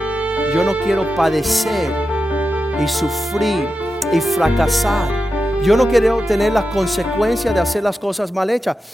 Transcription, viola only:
0.00 1.04 A4 loud
1.02 1.44 G4 medium
1.45 1.89 F4 medium
1.87 2.09 A4 medium
2.10 2.76 G4 medium
2.74 3.62 F4 medium
3.61 4.03 A4 medium
4.04 4.48 G4 loud
4.47 5.31 F4 medium
5.32 6.20 G4 medium
6.18 6.42 F4 medium
6.40 7.06 E4 medium
7.04 7.48 D4 medium
7.49 7.69 F4 medium

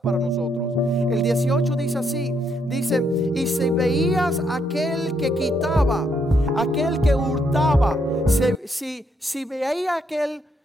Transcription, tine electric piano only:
0.04 0.56 C3 medium
0.04 0.57 A#3 medium
0.04 0.57 F4 medium
0.04 0.58 D5 medium
0.75 1.77 C3 medium
0.75 1.78 A#3 medium
0.75 1.79 F4 medium
0.75 1.79 D5 medium
2.90 3.42 F3 medium
2.90 3.43 D#4 medium
2.90 3.43 G4 medium
2.90 3.44 A#4 medium
3.61 4.63 F3 medium
3.61 4.64 D#4 medium
3.61 4.64 G4 medium
3.61 4.65 A#4 medium
5.06 5.24 F4 soft
5.06 5.24 A#4 medium
5.25 5.40 G4 medium
5.25 5.40 C5 medium
5.41 5.60 A4 medium
5.41 5.59 D5 medium
5.60 5.94 A#4 soft
5.60 5.94 D#5 medium
5.75 6.28 D#3 medium
5.75 6.28 C#4 medium
5.75 6.29 F4 medium
5.75 5.84 G4 medium
5.85 6.33 G#4 medium
6.47 7.49 D#3 medium
6.47 7.50 C#4 medium
6.47 7.20 F4 medium
6.47 7.20 G#4 medium
7.55 7.74 C5 soft
7.55 7.73 F5 medium
7.74 7.90 G#4 medium
7.74 7.90 C#5 medium
7.91 8.09 G4 medium
7.91 8.09 C5 medium
8.10 8.44 F4 soft
8.10 8.27 A#4 medium
8.25 8.55 G#2 medium
8.25 8.55 F#3 medium
8.25 8.55 C#4 medium
8.25 8.55 A#4 loud

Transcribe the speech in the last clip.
para nosotros. El 18 dice así, dice, y si veías aquel que quitaba, aquel que hurtaba, si, si, veía aquel